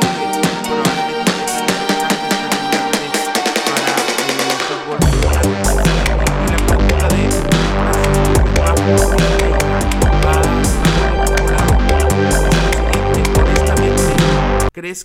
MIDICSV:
0, 0, Header, 1, 9, 480
1, 0, Start_track
1, 0, Key_signature, -2, "minor"
1, 0, Tempo, 416667
1, 20, Time_signature, 4, 2, 24, 8
1, 16919, End_track
2, 0, Start_track
2, 0, Title_t, "Ambient pad"
2, 0, Program_c, 0, 92
2, 0, Note_on_c, 0, 70, 73
2, 0, Note_on_c, 0, 79, 90
2, 2598, Note_on_c, 0, 74, 78
2, 3860, Note_off_c, 0, 70, 0
2, 3860, Note_off_c, 0, 79, 0
2, 5300, Note_off_c, 0, 74, 0
2, 5780, Note_on_c, 0, 67, 89
2, 7286, Note_on_c, 0, 79, 91
2, 16919, Note_off_c, 0, 67, 0
2, 16919, Note_off_c, 0, 79, 0
2, 16919, End_track
3, 0, Start_track
3, 0, Title_t, "Violin section"
3, 0, Program_c, 1, 48
3, 19, Note_on_c, 1, 67, 71
3, 19, Note_on_c, 1, 79, 91
3, 646, Note_off_c, 1, 67, 0
3, 646, Note_off_c, 1, 79, 0
3, 739, Note_on_c, 1, 78, 83
3, 740, Note_on_c, 1, 66, 72
3, 832, Note_off_c, 1, 78, 0
3, 961, Note_off_c, 1, 66, 0
3, 980, Note_on_c, 1, 67, 75
3, 980, Note_on_c, 1, 79, 98
3, 1606, Note_off_c, 1, 67, 0
3, 1606, Note_off_c, 1, 79, 0
3, 1700, Note_on_c, 1, 66, 71
3, 1700, Note_on_c, 1, 78, 84
3, 1792, Note_off_c, 1, 78, 0
3, 1921, Note_off_c, 1, 66, 0
3, 1939, Note_on_c, 1, 67, 75
3, 1939, Note_on_c, 1, 79, 92
3, 2401, Note_off_c, 1, 67, 0
3, 2401, Note_off_c, 1, 79, 0
3, 2419, Note_on_c, 1, 79, 99
3, 2420, Note_on_c, 1, 67, 73
3, 2881, Note_off_c, 1, 67, 0
3, 2881, Note_off_c, 1, 79, 0
3, 2900, Note_on_c, 1, 67, 85
3, 2900, Note_on_c, 1, 79, 106
3, 3361, Note_off_c, 1, 67, 0
3, 3361, Note_off_c, 1, 79, 0
3, 3379, Note_on_c, 1, 67, 78
3, 3379, Note_on_c, 1, 79, 101
3, 3841, Note_off_c, 1, 67, 0
3, 3841, Note_off_c, 1, 79, 0
3, 3859, Note_on_c, 1, 78, 99
3, 3860, Note_on_c, 1, 66, 78
3, 4081, Note_off_c, 1, 66, 0
3, 4081, Note_off_c, 1, 78, 0
3, 4100, Note_on_c, 1, 66, 82
3, 4100, Note_on_c, 1, 78, 108
3, 4321, Note_off_c, 1, 66, 0
3, 4321, Note_off_c, 1, 78, 0
3, 4339, Note_on_c, 1, 78, 102
3, 4340, Note_on_c, 1, 66, 81
3, 4561, Note_off_c, 1, 66, 0
3, 4561, Note_off_c, 1, 78, 0
3, 4580, Note_on_c, 1, 66, 84
3, 4580, Note_on_c, 1, 78, 105
3, 4801, Note_off_c, 1, 66, 0
3, 4801, Note_off_c, 1, 78, 0
3, 4820, Note_on_c, 1, 66, 85
3, 4820, Note_on_c, 1, 78, 105
3, 5041, Note_off_c, 1, 66, 0
3, 5041, Note_off_c, 1, 78, 0
3, 5060, Note_on_c, 1, 66, 81
3, 5060, Note_on_c, 1, 78, 101
3, 5281, Note_off_c, 1, 66, 0
3, 5281, Note_off_c, 1, 78, 0
3, 16919, End_track
4, 0, Start_track
4, 0, Title_t, "String section"
4, 0, Program_c, 2, 48
4, 0, Note_on_c, 2, 58, 71
4, 0, Note_on_c, 2, 70, 88
4, 19, Note_on_c, 2, 55, 79
4, 19, Note_on_c, 2, 63, 71
4, 1920, Note_off_c, 2, 63, 0
4, 1939, Note_on_c, 2, 62, 72
4, 3814, Note_off_c, 2, 58, 0
4, 3814, Note_off_c, 2, 70, 0
4, 3821, Note_off_c, 2, 55, 0
4, 3859, Note_on_c, 2, 54, 79
4, 3859, Note_on_c, 2, 57, 75
4, 3859, Note_on_c, 2, 69, 86
4, 5266, Note_off_c, 2, 62, 0
4, 5285, Note_off_c, 2, 54, 0
4, 5285, Note_off_c, 2, 57, 0
4, 5285, Note_off_c, 2, 69, 0
4, 5778, Note_on_c, 2, 50, 80
4, 5778, Note_on_c, 2, 67, 76
4, 5779, Note_on_c, 2, 55, 73
4, 5779, Note_on_c, 2, 74, 84
4, 13438, Note_off_c, 2, 74, 0
4, 13460, Note_on_c, 2, 72, 91
4, 16919, Note_off_c, 2, 50, 0
4, 16919, Note_off_c, 2, 55, 0
4, 16919, Note_off_c, 2, 67, 0
4, 16919, Note_off_c, 2, 72, 0
4, 16919, End_track
5, 0, Start_track
5, 0, Title_t, "Wobble bass"
5, 0, Program_c, 3, 39
5, 5780, Note_on_c, 3, 31, 99
5, 5883, Note_off_c, 3, 31, 0
5, 6019, Note_on_c, 3, 38, 97
5, 6241, Note_off_c, 3, 38, 0
5, 6499, Note_on_c, 3, 31, 102
5, 6961, Note_off_c, 3, 31, 0
5, 6979, Note_on_c, 3, 33, 90
5, 7201, Note_off_c, 3, 33, 0
5, 7700, Note_on_c, 3, 31, 99
5, 7803, Note_off_c, 3, 31, 0
5, 7940, Note_on_c, 3, 38, 102
5, 8161, Note_off_c, 3, 38, 0
5, 9620, Note_on_c, 3, 31, 102
5, 9723, Note_off_c, 3, 31, 0
5, 9860, Note_on_c, 3, 38, 100
5, 10081, Note_off_c, 3, 38, 0
5, 10340, Note_on_c, 3, 31, 105
5, 10801, Note_off_c, 3, 31, 0
5, 10820, Note_on_c, 3, 33, 99
5, 11041, Note_off_c, 3, 33, 0
5, 11540, Note_on_c, 3, 31, 97
5, 11643, Note_off_c, 3, 31, 0
5, 11780, Note_on_c, 3, 38, 97
5, 12001, Note_off_c, 3, 38, 0
5, 12623, Note_on_c, 3, 33, 103
5, 12843, Note_off_c, 3, 33, 0
5, 12863, Note_on_c, 3, 31, 98
5, 13323, Note_off_c, 3, 31, 0
5, 13459, Note_on_c, 3, 31, 97
5, 13563, Note_off_c, 3, 31, 0
5, 13700, Note_on_c, 3, 38, 102
5, 13921, Note_off_c, 3, 38, 0
5, 14180, Note_on_c, 3, 31, 102
5, 14641, Note_off_c, 3, 31, 0
5, 14660, Note_on_c, 3, 33, 92
5, 14881, Note_off_c, 3, 33, 0
5, 15379, Note_on_c, 3, 31, 93
5, 15483, Note_off_c, 3, 31, 0
5, 15620, Note_on_c, 3, 38, 95
5, 15841, Note_off_c, 3, 38, 0
5, 16919, End_track
6, 0, Start_track
6, 0, Title_t, "Detuned saw bass"
6, 0, Program_c, 4, 39
6, 5903, Note_on_c, 4, 31, 98
6, 6001, Note_off_c, 4, 31, 0
6, 6260, Note_on_c, 4, 43, 98
6, 6481, Note_off_c, 4, 43, 0
6, 7220, Note_on_c, 4, 31, 103
6, 7441, Note_off_c, 4, 31, 0
6, 7460, Note_on_c, 4, 31, 96
6, 7681, Note_off_c, 4, 31, 0
6, 7823, Note_on_c, 4, 31, 102
6, 7921, Note_off_c, 4, 31, 0
6, 8180, Note_on_c, 4, 31, 93
6, 8641, Note_off_c, 4, 31, 0
6, 8660, Note_on_c, 4, 31, 106
6, 9121, Note_off_c, 4, 31, 0
6, 9140, Note_on_c, 4, 31, 98
6, 9361, Note_off_c, 4, 31, 0
6, 9380, Note_on_c, 4, 31, 98
6, 9601, Note_off_c, 4, 31, 0
6, 9743, Note_on_c, 4, 31, 100
6, 9841, Note_off_c, 4, 31, 0
6, 10100, Note_on_c, 4, 43, 98
6, 10321, Note_off_c, 4, 43, 0
6, 11060, Note_on_c, 4, 31, 97
6, 11281, Note_off_c, 4, 31, 0
6, 11300, Note_on_c, 4, 31, 96
6, 11521, Note_off_c, 4, 31, 0
6, 11663, Note_on_c, 4, 31, 98
6, 11761, Note_off_c, 4, 31, 0
6, 12020, Note_on_c, 4, 31, 100
6, 12481, Note_off_c, 4, 31, 0
6, 12499, Note_on_c, 4, 31, 100
6, 12603, Note_off_c, 4, 31, 0
6, 13343, Note_on_c, 4, 34, 94
6, 13441, Note_off_c, 4, 34, 0
6, 13583, Note_on_c, 4, 31, 95
6, 13681, Note_off_c, 4, 31, 0
6, 13940, Note_on_c, 4, 43, 95
6, 14161, Note_off_c, 4, 43, 0
6, 14900, Note_on_c, 4, 31, 99
6, 15121, Note_off_c, 4, 31, 0
6, 15140, Note_on_c, 4, 31, 99
6, 15361, Note_off_c, 4, 31, 0
6, 15503, Note_on_c, 4, 31, 99
6, 15601, Note_off_c, 4, 31, 0
6, 15860, Note_on_c, 4, 31, 92
6, 16321, Note_off_c, 4, 31, 0
6, 16339, Note_on_c, 4, 31, 100
6, 16801, Note_off_c, 4, 31, 0
6, 16820, Note_on_c, 4, 31, 100
6, 16919, Note_off_c, 4, 31, 0
6, 16919, End_track
7, 0, Start_track
7, 0, Title_t, "Riser"
7, 0, Program_c, 5, 103
7, 0, Note_on_c, 5, 60, 76
7, 5300, Note_off_c, 5, 60, 0
7, 16919, End_track
8, 0, Start_track
8, 0, Title_t, "Swell"
8, 0, Program_c, 6, 103
8, 4819, Note_on_c, 6, 60, 80
8, 5779, Note_off_c, 6, 60, 0
8, 16919, End_track
9, 0, Start_track
9, 0, Title_t, "Drums"
9, 19, Note_on_c, 9, 36, 95
9, 19, Note_on_c, 9, 38, 59
9, 19, Note_on_c, 9, 42, 73
9, 135, Note_off_c, 9, 36, 0
9, 135, Note_off_c, 9, 38, 0
9, 135, Note_off_c, 9, 42, 0
9, 383, Note_on_c, 9, 42, 50
9, 498, Note_off_c, 9, 42, 0
9, 499, Note_on_c, 9, 38, 63
9, 499, Note_on_c, 9, 42, 73
9, 500, Note_on_c, 9, 36, 95
9, 615, Note_off_c, 9, 36, 0
9, 615, Note_off_c, 9, 38, 0
9, 615, Note_off_c, 9, 42, 0
9, 739, Note_on_c, 9, 42, 51
9, 855, Note_off_c, 9, 42, 0
9, 979, Note_on_c, 9, 36, 102
9, 979, Note_on_c, 9, 38, 63
9, 979, Note_on_c, 9, 42, 72
9, 1095, Note_off_c, 9, 36, 0
9, 1095, Note_off_c, 9, 38, 0
9, 1095, Note_off_c, 9, 42, 0
9, 1459, Note_on_c, 9, 36, 100
9, 1459, Note_on_c, 9, 38, 70
9, 1459, Note_on_c, 9, 42, 75
9, 1575, Note_off_c, 9, 36, 0
9, 1575, Note_off_c, 9, 38, 0
9, 1575, Note_off_c, 9, 42, 0
9, 1699, Note_on_c, 9, 46, 90
9, 1815, Note_off_c, 9, 46, 0
9, 1823, Note_on_c, 9, 42, 49
9, 1938, Note_off_c, 9, 42, 0
9, 1939, Note_on_c, 9, 36, 96
9, 1940, Note_on_c, 9, 38, 75
9, 1940, Note_on_c, 9, 42, 72
9, 2055, Note_off_c, 9, 36, 0
9, 2055, Note_off_c, 9, 38, 0
9, 2055, Note_off_c, 9, 42, 0
9, 2179, Note_on_c, 9, 38, 73
9, 2294, Note_off_c, 9, 38, 0
9, 2303, Note_on_c, 9, 42, 55
9, 2418, Note_off_c, 9, 42, 0
9, 2419, Note_on_c, 9, 36, 102
9, 2419, Note_on_c, 9, 38, 78
9, 2419, Note_on_c, 9, 42, 79
9, 2534, Note_off_c, 9, 38, 0
9, 2534, Note_off_c, 9, 42, 0
9, 2535, Note_off_c, 9, 36, 0
9, 2659, Note_on_c, 9, 38, 83
9, 2659, Note_on_c, 9, 42, 54
9, 2775, Note_off_c, 9, 38, 0
9, 2775, Note_off_c, 9, 42, 0
9, 2899, Note_on_c, 9, 36, 95
9, 2899, Note_on_c, 9, 38, 81
9, 2899, Note_on_c, 9, 42, 76
9, 3015, Note_off_c, 9, 36, 0
9, 3015, Note_off_c, 9, 38, 0
9, 3015, Note_off_c, 9, 42, 0
9, 3139, Note_on_c, 9, 38, 88
9, 3255, Note_off_c, 9, 38, 0
9, 3379, Note_on_c, 9, 36, 96
9, 3379, Note_on_c, 9, 38, 89
9, 3379, Note_on_c, 9, 42, 76
9, 3494, Note_off_c, 9, 36, 0
9, 3495, Note_off_c, 9, 38, 0
9, 3495, Note_off_c, 9, 42, 0
9, 3619, Note_on_c, 9, 38, 93
9, 3619, Note_on_c, 9, 46, 98
9, 3734, Note_off_c, 9, 38, 0
9, 3734, Note_off_c, 9, 46, 0
9, 3742, Note_on_c, 9, 42, 49
9, 3858, Note_off_c, 9, 42, 0
9, 3859, Note_on_c, 9, 36, 89
9, 3859, Note_on_c, 9, 38, 91
9, 3859, Note_on_c, 9, 42, 79
9, 3975, Note_off_c, 9, 36, 0
9, 3975, Note_off_c, 9, 38, 0
9, 3975, Note_off_c, 9, 42, 0
9, 3982, Note_on_c, 9, 38, 82
9, 4098, Note_off_c, 9, 38, 0
9, 4099, Note_on_c, 9, 38, 95
9, 4214, Note_off_c, 9, 38, 0
9, 4223, Note_on_c, 9, 38, 87
9, 4223, Note_on_c, 9, 42, 56
9, 4338, Note_off_c, 9, 38, 0
9, 4338, Note_off_c, 9, 42, 0
9, 4339, Note_on_c, 9, 36, 99
9, 4339, Note_on_c, 9, 38, 96
9, 4339, Note_on_c, 9, 42, 79
9, 4454, Note_off_c, 9, 38, 0
9, 4454, Note_off_c, 9, 42, 0
9, 4455, Note_off_c, 9, 36, 0
9, 4462, Note_on_c, 9, 38, 88
9, 4578, Note_off_c, 9, 38, 0
9, 4579, Note_on_c, 9, 38, 103
9, 4579, Note_on_c, 9, 46, 68
9, 4694, Note_off_c, 9, 38, 0
9, 4694, Note_off_c, 9, 46, 0
9, 4703, Note_on_c, 9, 38, 84
9, 4818, Note_off_c, 9, 38, 0
9, 4819, Note_on_c, 9, 36, 104
9, 4819, Note_on_c, 9, 38, 94
9, 4819, Note_on_c, 9, 42, 78
9, 4934, Note_off_c, 9, 38, 0
9, 4934, Note_off_c, 9, 42, 0
9, 4935, Note_off_c, 9, 36, 0
9, 4943, Note_on_c, 9, 38, 86
9, 5058, Note_off_c, 9, 38, 0
9, 5059, Note_on_c, 9, 38, 107
9, 5174, Note_off_c, 9, 38, 0
9, 5183, Note_on_c, 9, 38, 92
9, 5298, Note_off_c, 9, 38, 0
9, 5299, Note_on_c, 9, 38, 64
9, 5415, Note_off_c, 9, 38, 0
9, 5423, Note_on_c, 9, 48, 64
9, 5538, Note_off_c, 9, 48, 0
9, 5663, Note_on_c, 9, 45, 88
9, 5778, Note_off_c, 9, 45, 0
9, 5779, Note_on_c, 9, 36, 121
9, 5779, Note_on_c, 9, 42, 83
9, 5779, Note_on_c, 9, 49, 104
9, 5894, Note_off_c, 9, 42, 0
9, 5894, Note_off_c, 9, 49, 0
9, 5895, Note_off_c, 9, 36, 0
9, 6019, Note_on_c, 9, 26, 51
9, 6134, Note_off_c, 9, 26, 0
9, 6143, Note_on_c, 9, 42, 59
9, 6258, Note_off_c, 9, 42, 0
9, 6259, Note_on_c, 9, 42, 84
9, 6374, Note_off_c, 9, 42, 0
9, 6499, Note_on_c, 9, 46, 100
9, 6614, Note_off_c, 9, 46, 0
9, 6739, Note_on_c, 9, 38, 117
9, 6739, Note_on_c, 9, 42, 82
9, 6855, Note_off_c, 9, 38, 0
9, 6855, Note_off_c, 9, 42, 0
9, 6979, Note_on_c, 9, 26, 76
9, 7094, Note_off_c, 9, 26, 0
9, 7219, Note_on_c, 9, 26, 61
9, 7219, Note_on_c, 9, 42, 85
9, 7334, Note_off_c, 9, 26, 0
9, 7334, Note_off_c, 9, 42, 0
9, 7459, Note_on_c, 9, 36, 61
9, 7460, Note_on_c, 9, 42, 58
9, 7575, Note_off_c, 9, 36, 0
9, 7575, Note_off_c, 9, 42, 0
9, 7583, Note_on_c, 9, 26, 58
9, 7583, Note_on_c, 9, 42, 55
9, 7698, Note_off_c, 9, 26, 0
9, 7698, Note_off_c, 9, 42, 0
9, 7700, Note_on_c, 9, 36, 125
9, 7700, Note_on_c, 9, 42, 85
9, 7815, Note_off_c, 9, 36, 0
9, 7815, Note_off_c, 9, 42, 0
9, 7940, Note_on_c, 9, 26, 51
9, 8055, Note_off_c, 9, 26, 0
9, 8063, Note_on_c, 9, 42, 57
9, 8178, Note_off_c, 9, 42, 0
9, 8179, Note_on_c, 9, 42, 82
9, 8295, Note_off_c, 9, 42, 0
9, 8419, Note_on_c, 9, 46, 95
9, 8534, Note_off_c, 9, 46, 0
9, 8659, Note_on_c, 9, 38, 120
9, 8659, Note_on_c, 9, 42, 83
9, 8775, Note_off_c, 9, 38, 0
9, 8775, Note_off_c, 9, 42, 0
9, 9139, Note_on_c, 9, 42, 83
9, 9254, Note_off_c, 9, 42, 0
9, 9263, Note_on_c, 9, 26, 62
9, 9378, Note_off_c, 9, 26, 0
9, 9379, Note_on_c, 9, 42, 58
9, 9495, Note_off_c, 9, 42, 0
9, 9503, Note_on_c, 9, 42, 53
9, 9618, Note_off_c, 9, 42, 0
9, 9620, Note_on_c, 9, 36, 118
9, 9620, Note_on_c, 9, 42, 80
9, 9735, Note_off_c, 9, 36, 0
9, 9735, Note_off_c, 9, 42, 0
9, 9859, Note_on_c, 9, 26, 51
9, 9975, Note_off_c, 9, 26, 0
9, 9983, Note_on_c, 9, 42, 58
9, 10098, Note_off_c, 9, 42, 0
9, 10100, Note_on_c, 9, 42, 84
9, 10215, Note_off_c, 9, 42, 0
9, 10340, Note_on_c, 9, 46, 95
9, 10455, Note_off_c, 9, 46, 0
9, 10579, Note_on_c, 9, 38, 126
9, 10579, Note_on_c, 9, 42, 76
9, 10694, Note_off_c, 9, 38, 0
9, 10694, Note_off_c, 9, 42, 0
9, 10819, Note_on_c, 9, 26, 77
9, 10935, Note_off_c, 9, 26, 0
9, 11060, Note_on_c, 9, 26, 63
9, 11060, Note_on_c, 9, 42, 83
9, 11175, Note_off_c, 9, 26, 0
9, 11175, Note_off_c, 9, 42, 0
9, 11299, Note_on_c, 9, 42, 55
9, 11300, Note_on_c, 9, 36, 67
9, 11415, Note_off_c, 9, 36, 0
9, 11415, Note_off_c, 9, 42, 0
9, 11423, Note_on_c, 9, 26, 59
9, 11423, Note_on_c, 9, 42, 53
9, 11538, Note_off_c, 9, 26, 0
9, 11538, Note_off_c, 9, 42, 0
9, 11540, Note_on_c, 9, 36, 120
9, 11540, Note_on_c, 9, 42, 75
9, 11655, Note_off_c, 9, 36, 0
9, 11655, Note_off_c, 9, 42, 0
9, 11780, Note_on_c, 9, 26, 51
9, 11895, Note_off_c, 9, 26, 0
9, 11903, Note_on_c, 9, 42, 56
9, 12018, Note_off_c, 9, 42, 0
9, 12020, Note_on_c, 9, 42, 77
9, 12135, Note_off_c, 9, 42, 0
9, 12259, Note_on_c, 9, 36, 68
9, 12259, Note_on_c, 9, 46, 86
9, 12374, Note_off_c, 9, 46, 0
9, 12375, Note_off_c, 9, 36, 0
9, 12499, Note_on_c, 9, 38, 127
9, 12499, Note_on_c, 9, 42, 73
9, 12614, Note_off_c, 9, 38, 0
9, 12614, Note_off_c, 9, 42, 0
9, 12979, Note_on_c, 9, 42, 83
9, 13095, Note_off_c, 9, 42, 0
9, 13102, Note_on_c, 9, 26, 63
9, 13218, Note_off_c, 9, 26, 0
9, 13219, Note_on_c, 9, 42, 52
9, 13335, Note_off_c, 9, 42, 0
9, 13343, Note_on_c, 9, 42, 52
9, 13458, Note_off_c, 9, 42, 0
9, 13459, Note_on_c, 9, 36, 118
9, 13459, Note_on_c, 9, 42, 74
9, 13575, Note_off_c, 9, 36, 0
9, 13575, Note_off_c, 9, 42, 0
9, 13699, Note_on_c, 9, 26, 56
9, 13815, Note_off_c, 9, 26, 0
9, 13823, Note_on_c, 9, 42, 53
9, 13938, Note_off_c, 9, 42, 0
9, 13939, Note_on_c, 9, 42, 79
9, 14054, Note_off_c, 9, 42, 0
9, 14179, Note_on_c, 9, 46, 89
9, 14295, Note_off_c, 9, 46, 0
9, 14419, Note_on_c, 9, 38, 119
9, 14419, Note_on_c, 9, 42, 75
9, 14535, Note_off_c, 9, 38, 0
9, 14535, Note_off_c, 9, 42, 0
9, 14659, Note_on_c, 9, 26, 88
9, 14775, Note_off_c, 9, 26, 0
9, 14899, Note_on_c, 9, 26, 63
9, 14899, Note_on_c, 9, 42, 75
9, 15014, Note_off_c, 9, 26, 0
9, 15014, Note_off_c, 9, 42, 0
9, 15139, Note_on_c, 9, 36, 64
9, 15140, Note_on_c, 9, 42, 53
9, 15255, Note_off_c, 9, 36, 0
9, 15255, Note_off_c, 9, 42, 0
9, 15263, Note_on_c, 9, 26, 64
9, 15263, Note_on_c, 9, 42, 50
9, 15378, Note_off_c, 9, 26, 0
9, 15378, Note_off_c, 9, 42, 0
9, 15379, Note_on_c, 9, 36, 107
9, 15379, Note_on_c, 9, 42, 76
9, 15494, Note_off_c, 9, 42, 0
9, 15495, Note_off_c, 9, 36, 0
9, 15619, Note_on_c, 9, 26, 55
9, 15735, Note_off_c, 9, 26, 0
9, 15743, Note_on_c, 9, 42, 52
9, 15858, Note_off_c, 9, 42, 0
9, 15860, Note_on_c, 9, 42, 73
9, 15975, Note_off_c, 9, 42, 0
9, 16099, Note_on_c, 9, 46, 94
9, 16214, Note_off_c, 9, 46, 0
9, 16339, Note_on_c, 9, 38, 112
9, 16339, Note_on_c, 9, 42, 76
9, 16455, Note_off_c, 9, 38, 0
9, 16455, Note_off_c, 9, 42, 0
9, 16819, Note_on_c, 9, 42, 79
9, 16919, Note_off_c, 9, 42, 0
9, 16919, End_track
0, 0, End_of_file